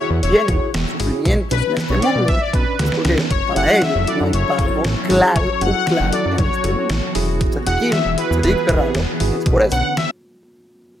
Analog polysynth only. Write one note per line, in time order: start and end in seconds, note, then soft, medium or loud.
0.22 0.70 C#5 medium
1.51 1.91 B4 loud
1.89 2.03 C#5 medium
2.03 2.29 D5 loud
2.28 2.41 E5 loud
2.41 2.54 D5 loud
2.54 3.01 B4 medium
3.31 3.54 C#5 loud
3.56 3.83 F#5 loud
3.82 4.08 E5 loud
4.07 4.19 D5 medium
4.33 5.06 C#5 medium
5.36 5.62 C#5 loud
5.61 6.14 F#5 loud
6.13 6.36 D5 medium
6.38 7.11 C#5 medium
7.66 7.93 F#5 loud
7.92 8.18 E5 loud
8.18 8.42 B4 medium
8.43 8.91 B4 medium
9.72 9.95 F#5 loud
9.97 10.11 E5 loud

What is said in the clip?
tienen sufrimientos en este mundo, es porque para ellos no hay pago clal u clal en este mundo. Los tzadikim, tzadik perralo, es por eso.